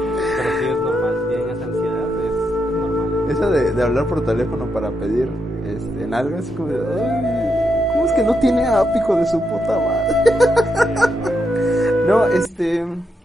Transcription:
Already playing: A1 A4
0.82 B4
1.73 A4
4.64 A1
6.69 B4
6.84 C5
6.98 E5
7.10 F5
7.22 E5
9.40 E5
11.25 C5
11.46 B4

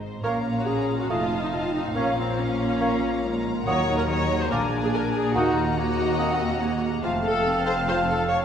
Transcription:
Already playing: G#1 G#2 G#3 C4 G#4
0.02 C5
0.23 A#1 A#2 A#3 C#4 A#4 C#5 F5 A#5
0.45 F4
0.57 F#4
0.66 C#4 D#4 G#4
0.89 F4
0.99 F#4
1.09 F1 F2 A3 D#4 F4 D#5 F5 A5
1.31 F4
1.42 D#4
1.53 C4 D#4 F4
1.74 D#4 F4
1.95 A#1 A#2 A#3 C#4 F4 C#5 F5 A#5
2.17 C4 F4
2.38 C#4 D#4
2.59 F4
2.80 F3 A#3 C#5 F5
3.02 F4
3.23 G#3 D#4
3.44 F4
3.65 D#2 D#3 F#3 A#3 F#4 C#5 D#5 F#5
3.87 A#4
3.98 A#4
4.08 G#4 C#5
4.31 A#4
4.42 C5
4.51 A#1 A#2 A#3 D4 G#4 A#4 D5 G#5
4.73 G#4
4.84 G#4
4.94 F#4 A#4
5.15 G#4
5.34 D#2 D#3 A#3 D#4 F#4 D#5 F#5 A#5
5.56 F4 A#4
5.77 A#3 F#4 G#4
5.98 A#4
6.18 A#3 C4 D#5 F#5
6.40 A#4
6.61 A#3 G#4
6.83 A#4
7.03 F1 F2 F3 A3 C4 F4 F5 A5
7.24 A4
7.45 C4 F#4
7.66 A4 C5
7.86 A3 C4 F4 C5
8.08 A4
8.29 F#4 C#5

